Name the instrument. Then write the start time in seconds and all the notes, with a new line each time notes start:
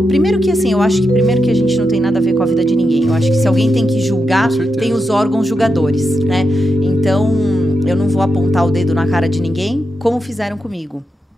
marimba
Already playing: E2 G3
0.10 F#4
0.27 G4
0.43 F#4
0.60 G3
0.77 F#4
0.93 C3
1.09 B4
1.27 B3
1.43 E4
1.61 B4
1.78 E4
1.95 B3
2.13 E4
2.30 B4
2.49 E4
2.66 B3
2.84 E4
3.03 A2
3.22 C5
3.42 C4
3.61 G4
3.82 C5
4.03 G4
4.23 C4
4.44 G4
4.66 C5
4.88 G4
5.11 C4
5.34 G4
5.56 G2 D3 B3 D4 G4 A4
5.63 D3 B3 D4 G4 A4
5.67 G2 G4 A4
5.71 B3 D4
5.76 G2 D3 D4 G4 A4
5.82 G2 D3 B3 D4 G4 A4
5.92 G2 D3 B3 D4 G4 A4
5.99 B3 D4 G4 A4
6.03 G2 D3 G4 A4
6.07 B3 D4
6.12 G2 D3 D4 G4 A4
6.18 B3 G4 A4
6.22 G2 D3 B3 D4 A4
6.29 G2 D3 D4 G4
6.33 B3 D4 G4 A4
6.40 G2 D3 B3 A4
6.44 D4 G4 A4
6.51 G2 D3 B3 D4 G4 A4
6.59 D3 B3 D4 G4 A4
6.63 G2 G4
6.68 G2 D3 B3 D4 A4
6.73 B3 D4 G4 A4
6.78 G2 D3 G4
6.83 D3 B3 D4 A4
6.88 G2 D4 G4 A4
6.93 D3 B3 G4
6.98 G2 B3 D4 A4
7.02 D3 G4 A4
7.06 G2 B3 D4 G4
7.11 D4 A4
7.15 G2 D3 B3 G4 A4
7.19 D4
7.24 G2 D3 B3 D4 G4 A4
7.32 G2 D3 B3 D4 G4 A4
7.39 B3 D4 G4 A4
7.45 G2 D3 D4 A4
7.49 D3 B3 G4 A4
7.54 G2 D4 G4
7.60 G2 D3 B3 A4
7.64 D4 G4 A4
7.68 G2 D3 B3 D4
7.73 G4 A4
7.77 D3 B3 D4 G4
7.82 G2 B3 A4
7.87 D3 D4 G4 A4
7.92 G2 B3 D4 G4
7.97 D3 A4
8.02 G2 B3 D4 G4 A4
8.09 G2 D3 B3 D4 G4 A4
8.17 D3 B3 D4 G4 A4
8.21 G2 G4
8.25 D3 B3 D4 A4
8.31 G2 D4 G4 A4
8.35 D3 B3 G4
8.39 G2 D4 A4
8.43 D3 B3 D4 G4 A4
8.50 G2 B3 G4
8.54 D3 D4 A4
8.60 G2 B3 D4 G4 A4
8.66 G2 D3 B3 D4 G4 A4
8.74 D3 B3 D4 G4 A4
8.79 G2 G4 A4
8.83 D3 B3 D4
8.89 G2 D4 G4 A4
8.94 D3 B3 G4 A4
8.98 G2 D4
9.03 D3 B3 D4 G4 A4
9.08 G2 B3 G4 A4
9.14 D4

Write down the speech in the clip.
Primeiro que assim, eu acho que primeiro que a gente não tem nada a ver com a vida de ninguém. Eu acho que se alguém tem que julgar, tem os órgãos julgadores, né? Então, eu não vou apontar o dedo na cara de ninguém, como fizeram comigo,